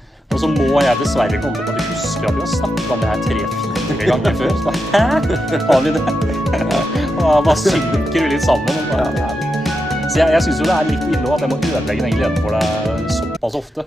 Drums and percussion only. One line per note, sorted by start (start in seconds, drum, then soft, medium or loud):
0.32 kick loud
0.32 closed hi-hat medium
0.44 closed hi-hat soft
0.56 kick medium
0.56 closed hi-hat medium
0.68 closed hi-hat soft
0.81 snare loud
0.81 closed hi-hat medium
0.93 closed hi-hat soft
1.05 kick medium
1.05 closed hi-hat medium
1.18 closed hi-hat medium
1.30 kick medium
1.30 closed hi-hat medium
1.42 closed hi-hat soft
1.55 closed hi-hat medium
1.67 closed hi-hat soft
1.79 snare loud
1.79 closed hi-hat medium
1.92 closed hi-hat soft
2.04 closed hi-hat medium
2.16 closed hi-hat soft
2.28 kick loud
2.28 closed hi-hat medium
2.40 closed hi-hat soft
2.53 kick medium
2.53 closed hi-hat medium
2.65 closed hi-hat soft
2.77 snare loud
2.77 closed hi-hat medium
2.90 closed hi-hat soft
3.02 kick medium
3.02 closed hi-hat medium
3.14 closed hi-hat medium
3.26 kick medium
3.26 closed hi-hat medium
3.39 closed hi-hat soft
3.51 closed hi-hat medium
3.63 closed hi-hat medium
3.75 snare loud
3.75 closed hi-hat medium
3.88 closed hi-hat soft
4.00 closed hi-hat medium
4.13 closed hi-hat soft
4.25 kick loud
4.25 closed hi-hat medium
4.37 closed hi-hat soft
4.50 kick medium
4.50 closed hi-hat medium
4.62 closed hi-hat soft
4.74 snare loud
4.74 closed hi-hat medium
4.86 closed hi-hat soft
4.99 kick medium
4.99 closed hi-hat medium
5.11 closed hi-hat medium
5.23 kick medium
5.23 closed hi-hat medium
5.36 closed hi-hat soft
5.48 closed hi-hat medium
5.60 closed hi-hat medium
5.72 snare loud
5.72 closed hi-hat medium
5.85 closed hi-hat soft
5.97 closed hi-hat medium
6.09 closed hi-hat soft
6.22 kick loud
6.22 closed hi-hat medium
6.34 closed hi-hat soft
6.46 kick medium
6.46 closed hi-hat medium
6.58 closed hi-hat soft
6.71 snare loud
6.71 closed hi-hat medium
6.83 closed hi-hat soft
6.95 kick medium
6.95 closed hi-hat medium
7.08 closed hi-hat soft
7.20 kick medium
7.20 closed hi-hat medium
7.33 closed hi-hat soft
7.45 kick medium
7.45 closed hi-hat medium
7.57 closed hi-hat medium
7.69 snare loud
7.69 closed hi-hat medium
7.82 closed hi-hat soft
7.94 kick loud
7.94 closed hi-hat medium
8.06 closed hi-hat soft
8.19 closed hi-hat medium
8.30 closed hi-hat soft
8.43 kick medium
8.43 closed hi-hat medium
8.55 closed hi-hat soft
8.68 snare loud
8.68 closed hi-hat medium
8.80 closed hi-hat soft
8.92 kick medium
8.92 closed hi-hat medium
9.05 closed hi-hat medium
9.16 kick medium
9.16 closed hi-hat medium
9.29 closed hi-hat soft
9.42 closed hi-hat medium
9.54 closed hi-hat soft
9.66 snare medium
9.66 closed hi-hat medium
9.78 closed hi-hat soft
9.91 closed hi-hat medium
10.03 closed hi-hat soft
10.15 kick loud
10.15 closed hi-hat medium
10.27 closed hi-hat soft
10.40 kick medium
10.40 closed hi-hat medium
10.52 closed hi-hat soft
10.64 snare loud
10.64 closed hi-hat medium
10.77 closed hi-hat soft
10.89 kick medium
10.89 closed hi-hat medium
11.01 closed hi-hat medium
11.13 kick medium
11.13 closed hi-hat medium
11.26 closed hi-hat soft
11.38 closed hi-hat medium
11.50 closed hi-hat medium
11.62 snare loud
11.62 closed hi-hat medium
11.75 closed hi-hat soft
11.87 closed hi-hat medium
12.00 closed hi-hat soft
12.12 kick loud
12.12 closed hi-hat medium
12.24 closed hi-hat soft
12.36 kick medium
12.36 closed hi-hat medium
12.49 closed hi-hat soft
12.61 snare loud
12.61 closed hi-hat medium
12.73 closed hi-hat soft
12.85 kick medium
12.85 closed hi-hat medium
12.98 closed hi-hat medium
13.10 kick medium
13.10 closed hi-hat medium
13.22 closed hi-hat soft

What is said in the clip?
Og så må jeg dessverre kontre med at du husker at vi har snakka om det her tre-fire ganger før. Så bare Hæ? Har vi det? Og da da synker du litt sammen. Og så, bare, Ja. Så jeg, jeg syns jo det er litt ille at jeg må ødelegge den gleden for deg såpass ofte.